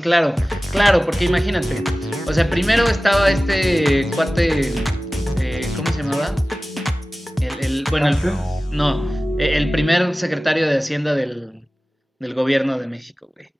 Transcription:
0.37 sub bass F#1, acid bass F#2, analog synth pad F#3 E4 A4, kick, closed hi-hat, shaker
0.51 acid bass F#2, cross-stick, snare, clap, shaker
0.62 acid bass F#1, open hi-hat, shaker
0.77 acid bass F#2, snare, closed hi-hat, shaker
0.87 acid bass F#2, kick, clap, closed hi-hat, shaker
1.02 shaker
1.12 sub bass A1, acid bass F#2, snare, open hi-hat, shaker
1.26 acid bass C#3, marimba F#4, cross-stick, closed hi-hat, shaker
1.37 acid bass F#3, kick, closed hi-hat, shaker
1.51 acid bass F#2, shaker
1.62 sub bass E1, acid bass A2, open hi-hat, shaker
1.77 acid bass F#2, marimba C#4, closed hi-hat, shaker
1.87 acid bass F#2, kick, cross-stick, clap, closed hi-hat, shaker
2.02 acid bass A2, shaker
2.12 acid bass E3, cross-stick, open hi-hat, shaker
2.27 sub bass F#1, closed hi-hat, shaker
2.37 sub bass F#1, acid bass F#2, kick, closed hi-hat, shaker
2.52 acid bass F#2, cross-stick, snare, shaker
2.62 acid bass F#1, open hi-hat, shaker
2.76 acid bass F#2, snare, closed hi-hat, shaker
2.87 acid bass F#2, kick, clap, closed hi-hat, shaker
3.02 shaker
3.12 sub bass A1, acid bass F#2, open hi-hat, shaker
3.26 acid bass C#3, marimba C#4, cross-stick, closed hi-hat, shaker
3.37 acid bass F#3, marimba C#4, kick, closed hi-hat, shaker
3.51 acid bass F#2, clap, shaker
3.62 sub bass E1, acid bass A2, kick, open hi-hat, shaker
3.77 acid bass F#2, closed hi-hat, shaker
3.87 acid bass F#2, kick, cross-stick, clap, closed hi-hat, shaker
4.02 acid bass A2, shaker
4.12 acid bass E3, cross-stick, open hi-hat, shaker
4.26 sub bass F#1, closed hi-hat, shaker
4.37 sub bass F#1, acid bass F#2, kick, closed hi-hat, shaker
4.51 acid bass F#2, cross-stick, snare, clap, shaker
4.62 acid bass F#1, open hi-hat, shaker
4.76 acid bass F#2, snare, closed hi-hat, shaker
4.87 acid bass F#2, kick, clap, closed hi-hat, shaker
5.02 shaker
5.12 sub bass A1, acid bass F#2, snare, open hi-hat, shaker
5.26 acid bass C#3, cross-stick, closed hi-hat, shaker
5.37 acid bass F#3, kick, closed hi-hat, shaker
5.51 acid bass F#2, shaker
5.62 sub bass E1, acid bass A2, open hi-hat, shaker
5.77 acid bass F#2, closed hi-hat, shaker
5.87 acid bass F#2, kick, cross-stick, clap, closed hi-hat, shaker
6.01 acid bass A2, shaker
6.12 acid bass E3, cross-stick, open hi-hat, shaker
6.26 sub bass F#1, closed hi-hat, shaker
6.37 kick, closed hi-hat, shaker
6.51 cross-stick, snare, clap, shaker
6.62 open hi-hat, shaker
6.77 snare, closed hi-hat, shaker
6.87 kick, clap, closed hi-hat, shaker
7.02 shaker
7.12 open hi-hat, shaker
7.27 cross-stick, closed hi-hat, shaker
7.37 kick, closed hi-hat, shaker
7.51 clap, shaker
7.62 kick, open hi-hat, shaker
7.77 closed hi-hat, shaker
7.87 kick, cross-stick, clap, closed hi-hat, shaker
8.02 shaker
8.12 sub bass F#1, acid bass F#2, analog synth pad A3 F#4 E5, kick, crash

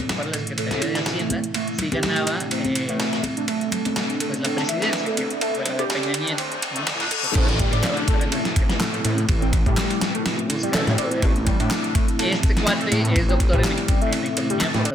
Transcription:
Already playing: analog synth pad A3 C4 E4, riser
0.09 snare, closed hi-hat, ride, low conga
0.23 closed hi-hat
0.33 analog synth lead A3, kick, closed hi-hat, ride
0.47 closed hi-hat
0.58 analog synth lead A3, closed hi-hat, ride
0.71 analog synth lead A4, snare, closed hi-hat, high conga
0.82 analog synth lead E4, kick, closed hi-hat, ride
0.95 snare, closed hi-hat
1.06 snare, closed hi-hat, ride
1.19 analog synth lead A3, closed hi-hat
1.30 analog synth lead A3, closed hi-hat, high conga
1.44 closed hi-hat
1.54 analog synth lead A3, kick, closed hi-hat, ride
1.68 closed hi-hat
1.78 kick, closed hi-hat, ride, low conga
1.92 analog synth lead G4, kick, closed hi-hat, high conga
2.03 snare, closed hi-hat, ride, low conga
2.16 closed hi-hat, ride
2.27 kick, closed hi-hat, ride
2.40 analog synth lead D4, closed hi-hat
2.51 analog synth lead C4, closed hi-hat, ride
2.65 closed hi-hat, high conga
2.75 closed hi-hat, ride
2.89 analog synth lead A3, closed hi-hat
3.00 snare, closed hi-hat, ride
3.13 analog synth lead A3, snare, closed hi-hat
3.23 closed hi-hat, ride, high conga
3.37 analog synth lead D4, closed hi-hat
3.48 analog synth lead A3, analog synth pad D4, kick, closed hi-hat, ride
3.61 closed hi-hat
3.72 kick, closed hi-hat, ride, low conga
3.85 closed hi-hat, ride, high conga
3.96 snare, closed hi-hat, ride, low conga
4.10 closed hi-hat
4.20 analog synth lead A3, kick, closed hi-hat, ride
4.34 closed hi-hat
4.45 analog synth lead A3, closed hi-hat, ride
4.58 analog synth lead A4, snare, closed hi-hat, high conga
4.69 analog synth lead E4, kick, closed hi-hat, ride
4.82 snare, closed hi-hat
4.93 snare, closed hi-hat, ride
5.06 analog synth lead A3, closed hi-hat
5.17 analog synth lead A3, closed hi-hat, ride, high conga
5.30 closed hi-hat
5.41 analog synth lead A3, kick, closed hi-hat, ride
5.55 closed hi-hat
5.66 kick, closed hi-hat, ride, low conga
5.79 analog synth lead G4, kick, closed hi-hat, high conga
5.90 snare, closed hi-hat, ride, low conga
6.03 closed hi-hat, ride
6.14 kick, closed hi-hat, ride
6.27 analog synth lead D4, closed hi-hat
6.38 analog synth lead C4, closed hi-hat, ride, reverse cymbal
6.52 closed hi-hat, high conga
6.62 closed hi-hat, ride
6.76 analog synth lead A3, closed hi-hat
6.87 snare, closed hi-hat, ride
7.00 analog synth lead D4, snare, closed hi-hat
7.11 analog synth lead A4, closed hi-hat, ride, high conga
7.24 analog synth lead A3, closed hi-hat
7.35 detuned saw bass A1, analog synth lead A3, analog synth pad A3 C4 E4, kick, closed hi-hat, crash, ride, downlifter
7.48 closed hi-hat
7.59 analog synth lead G3, kick, closed hi-hat, ride
7.73 detuned saw bass A2, analog synth lead D4, closed hi-hat, ride
7.84 snare, clap, closed hi-hat, ride
7.97 closed hi-hat
8.08 analog synth lead A3, kick, closed hi-hat, ride
8.21 closed hi-hat
8.32 analog synth lead A3, closed hi-hat, ride
8.45 snare, closed hi-hat
8.56 kick, closed hi-hat, ride
8.69 snare, closed hi-hat
8.80 analog synth lead A3, snare, clap, closed hi-hat, ride
8.94 analog synth lead A3, closed hi-hat
9.05 detuned saw bass A2, closed hi-hat, ride
9.18 closed hi-hat
9.29 detuned saw bass A1, kick, closed hi-hat, ride
9.42 analog synth lead C4, closed hi-hat
9.53 kick, closed hi-hat, ride
9.66 detuned saw bass A2, analog synth lead G3, kick, closed hi-hat
9.77 snare, clap, closed hi-hat, ride
9.90 closed hi-hat, ride
10.01 snare, closed hi-hat, ride
10.14 analog synth lead A3, closed hi-hat
10.26 snare, closed hi-hat, ride
10.39 closed hi-hat
10.50 closed hi-hat, ride
10.63 analog synth lead G3, closed hi-hat
10.74 analog synth lead A4, snare, clap, closed hi-hat, ride
10.87 detuned saw bass A2, analog synth lead G3, snare, closed hi-hat
10.98 analog synth lead D4, closed hi-hat, ride
11.11 closed hi-hat
11.22 detuned saw bass A1, analog synth lead A3, kick, closed hi-hat, ride
11.36 closed hi-hat
11.46 analog synth lead G3, kick, closed hi-hat, ride
11.60 detuned saw bass A2, analog synth lead D4, closed hi-hat, ride
11.71 snare, clap, closed hi-hat, ride
11.84 closed hi-hat
11.95 analog synth lead A3, kick, closed hi-hat, ride
12.08 closed hi-hat
12.19 analog synth lead A3, closed hi-hat, ride
12.32 snare, closed hi-hat
12.43 kick, closed hi-hat, ride
12.57 snare, closed hi-hat
12.67 analog synth lead A3, snare, clap, closed hi-hat, ride
12.81 analog synth lead A3, closed hi-hat
12.92 detuned saw bass A2, closed hi-hat, ride
13.05 closed hi-hat
13.16 detuned saw bass A1, kick, closed hi-hat, ride
13.29 analog synth lead C4, closed hi-hat
13.40 kick, closed hi-hat, ride
13.53 detuned saw bass A2, analog synth lead G3, kick, closed hi-hat
13.64 snare, clap, closed hi-hat, ride
13.78 closed hi-hat, ride
13.88 kick, closed hi-hat, ride
14.02 analog synth lead A3, closed hi-hat
14.13 closed hi-hat, ride
14.26 closed hi-hat
14.37 closed hi-hat, ride
14.50 analog synth lead G3, closed hi-hat
14.61 analog synth lead A4, snare, clap, closed hi-hat, ride
14.74 detuned saw bass A2, analog synth lead G3, snare, closed hi-hat
14.85 analog synth lead D4, closed hi-hat, ride

